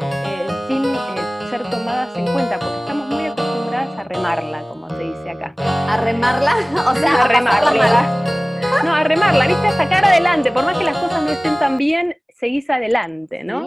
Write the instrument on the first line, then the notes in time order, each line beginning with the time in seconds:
harpsichord
Already playing: B4
0.01 C#3
0.11 C#5
0.25 C#4
0.48 G#2 D#5
0.71 G#3
0.84 B4
0.94 G#3 B3
1.17 G#2 G#4
1.41 G#3
1.64 F#3
1.72 A#4
1.89 G#3
2.15 F3
2.27 B4
2.38 F4
2.61 A#2 D4
2.87 G#3
3.11 G#3 A#3
3.38 D#3 F#3 A#3 D4
4.14 A#2 D#4
4.90 D#2
5.58 F#2 C#3 F#3
5.65 A#3 C#4 F#4
6.23 F4 G#4
6.76 F#4 A#4
6.95 A#4 C#5
7.14 G#4 B4
7.51 F#4 A#4
7.68 D#4 F#4
7.77 G#2 C#3
7.81 F3 G#3
7.87 F4 G#4
8.26 A#4 C#5
8.62 G#4 B4
9.16 F4 G#4
9.23 F#2 C#3
9.28 F#3 A#3
9.34 F#4 A#4
9.49 G#4 B4
9.69 A#4 C#5
9.94 D#2 F#3
10.04 A#3 D#4
10.57 C#4 F4
10.74 B3 D#4
10.93 C#4 F4
11.10 D#4 F#4
11.28 F#4 A#4
11.44 F4 G#4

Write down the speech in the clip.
eh, sin eh, ser tomadas en cuenta, porque estamos muy acostumbradas a remarla, como se dice acá. ¿A remarla? O sea, a, remarla. No, a remarla, ¿viste? A sacar adelante, por más que las cosas no estén tan bien, seguís adelante, ¿no?